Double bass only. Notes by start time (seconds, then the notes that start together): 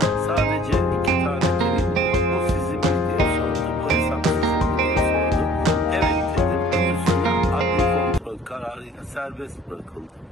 0.02 G#1
0.38 G#1
0.73 F2
1.08 F2
1.43 F2
1.78 F2
2.14 F2
2.49 F2
2.84 F2
3.20 D#2
3.90 D#2
4.26 D#2
4.61 D#2
4.96 D#2
5.32 D#2
5.67 D#2
6.02 D#2
6.37 F2
6.73 F2
7.07 F2
7.44 F2
7.79 F2
8.14 F2